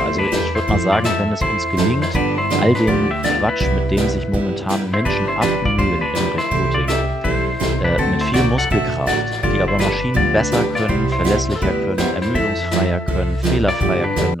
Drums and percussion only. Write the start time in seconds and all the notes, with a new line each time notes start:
0.32 snare, hi-hat pedal
0.56 snare
0.68 brush sweep, kick
1.04 snare, hi-hat pedal
1.41 brush sweep, kick
1.78 snare, hi-hat pedal
2.02 snare
2.14 brush sweep, kick
2.51 snare, hi-hat pedal
2.74 snare
2.87 brush sweep, kick
3.24 snare, hi-hat pedal
3.61 brush sweep, kick
3.97 snare, hi-hat pedal
4.34 brush sweep, kick
4.70 snare, hi-hat pedal
5.06 brush sweep, kick
5.41 snare, hi-hat pedal
5.65 kick
5.78 brush sweep, kick
6.15 snare, hi-hat pedal
6.38 snare
6.51 brush sweep, kick
6.89 snare, hi-hat pedal
7.25 brush sweep, kick
7.62 snare, hi-hat pedal
7.98 brush sweep, kick
8.35 snare, hi-hat pedal
8.58 snare
8.71 brush sweep, kick
9.08 snare, hi-hat pedal
9.31 snare
9.44 brush sweep, kick
9.80 snare, hi-hat pedal
10.16 brush sweep, kick
10.52 snare, hi-hat pedal
10.76 snare
10.89 brush sweep, kick
11.26 snare, hi-hat pedal
11.49 snare
11.62 brush sweep, kick
11.98 snare, hi-hat pedal
12.22 snare
12.35 brush sweep, kick
12.71 snare, hi-hat pedal
13.08 brush sweep, kick
13.45 snare, hi-hat pedal
13.68 snare
13.81 brush sweep, kick
14.17 snare, hi-hat pedal